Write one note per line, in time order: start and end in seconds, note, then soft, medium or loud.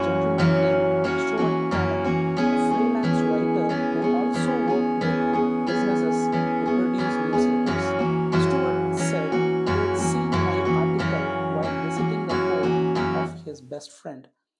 0.00 0.37 F#2 medium
0.00 0.37 C#3 loud
0.00 0.39 E3 medium
0.00 0.38 A#3 loud
0.00 0.39 C#4 loud
0.00 0.39 F#4 loud
0.38 1.05 F#2 medium
0.38 1.05 C#3 medium
0.38 1.03 E3 medium
0.38 1.03 A#3 loud
0.38 1.05 C#4 loud
0.38 1.05 F#4 loud
1.04 1.38 E3 medium
1.04 1.38 A#3 medium
1.04 1.38 C#4 medium
1.04 1.36 F#4 medium
1.38 1.71 E3 soft
1.38 1.71 A#3 medium
1.38 1.71 C#4 medium
1.38 1.71 F#4 medium
1.71 2.04 F#2 medium
1.71 2.04 C#3 medium
1.71 2.05 E3 medium
1.71 2.05 A#3 medium
1.71 2.04 C#4 medium
1.71 2.03 F#4 medium
2.04 2.35 E3 soft
2.04 2.36 A#3 medium
2.04 2.37 C#4 medium
2.04 2.37 F#4 medium
2.36 2.70 E3 medium
2.36 2.70 B3 medium
2.36 2.70 C#4 medium
2.36 2.69 G#4 loud
2.70 3.03 B3 soft
2.70 3.02 C#4 soft
2.70 3.03 G#4 soft
3.03 3.69 E3 medium
3.03 3.69 B3 medium
3.03 3.70 C#4 medium
3.03 3.70 G#4 medium
3.69 4.03 E3 medium
3.69 4.03 B3 medium
3.69 4.02 C#4 medium
3.69 4.01 G#4 medium
4.02 4.34 B3 soft
4.02 4.34 C#4 soft
4.02 4.35 G#4 medium
4.34 4.68 E3 medium
4.34 4.69 B3 medium
4.34 4.68 C#4 medium
4.34 4.66 G#4 medium
4.68 5.00 B3 soft
4.68 5.01 C#4 medium
4.68 5.01 G#4 medium
5.01 5.35 E3 medium
5.01 5.34 B3 medium
5.01 5.33 C#4 medium
5.01 5.32 G#4 medium
5.33 5.66 B3 soft
5.33 5.67 C#4 soft
5.33 5.67 G#4 medium
5.67 6.32 E3 medium
5.67 6.32 B3 medium
5.67 6.34 C#4 medium
5.67 6.34 G#4 loud
6.32 6.67 E3 medium
6.32 6.66 B3 medium
6.32 6.66 C#4 medium
6.32 6.64 G#4 medium
6.66 6.98 B3 soft
6.66 6.99 C#4 soft
6.66 6.99 G#4 medium
6.98 7.33 E3 medium
6.98 7.33 B3 medium
6.98 7.33 C#4 medium
6.98 7.31 G#4 medium
7.33 7.67 B3 soft
7.33 7.66 C#4 medium
7.33 7.66 G#4 medium
7.66 8.00 F#2 medium
7.66 8.00 C#3 medium
7.66 8.00 E3 medium
7.66 7.99 A#3 medium
7.66 7.99 C#4 loud
7.66 7.97 F#4 loud
7.99 8.32 E3 soft
7.99 8.32 A#3 medium
7.99 8.32 C#4 soft
7.99 8.33 F#4 medium
8.32 8.99 F#2 medium
8.32 8.99 C#3 medium
8.32 8.97 E3 loud
8.32 8.98 A#3 medium
8.32 8.99 C#4 medium
8.32 8.99 F#4 loud
8.97 9.31 E3 medium
8.97 9.32 A#3 medium
8.97 9.32 C#4 medium
8.97 9.31 F#4 medium
9.32 9.65 E3 soft
9.32 9.66 A#3 soft
9.32 9.66 C#4 medium
9.32 9.65 F#4 medium
9.66 9.99 F#2 medium
9.66 9.99 C#3 medium
9.66 9.99 E3 medium
9.66 10.00 A#3 medium
9.66 9.99 C#4 medium
9.66 9.98 F#4 medium
9.99 10.31 E3 soft
9.99 10.32 A#3 medium
9.99 10.32 C#4 medium
9.99 10.32 F#4 medium
10.32 10.65 F#2 medium
10.32 10.65 C#3 medium
10.32 10.65 E3 loud
10.32 10.66 A#3 loud
10.32 10.65 C#4 loud
10.32 10.64 F#4 loud
10.65 10.98 E3 soft
10.65 10.99 A#3 medium
10.65 10.99 C#4 medium
10.65 10.98 F#4 medium
10.99 11.64 F#2 medium
10.99 11.65 C#3 medium
10.99 11.62 E3 medium
10.99 11.63 A#3 loud
10.99 11.64 C#4 medium
10.99 11.64 F#4 medium
11.63 11.96 E3 medium
11.63 11.97 A#3 medium
11.63 11.97 C#4 medium
11.63 11.95 F#4 medium
11.96 12.28 E3 soft
11.96 12.29 A#3 medium
11.96 12.29 C#4 soft
11.96 12.30 F#4 medium
12.29 12.63 F#2 medium
12.29 12.63 C#3 medium
12.29 12.63 E3 medium
12.29 12.63 A#3 medium
12.29 12.62 C#4 medium
12.29 12.62 F#4 medium
12.63 12.95 E3 medium
12.63 12.95 A#3 medium
12.63 12.96 C#4 medium
12.63 12.96 F#4 medium
12.95 13.22 F#2 medium
12.95 13.22 C#3 medium
12.95 13.23 E3 medium
12.95 13.22 A#3 medium
12.95 13.23 C#4 medium
12.95 13.23 F#4 medium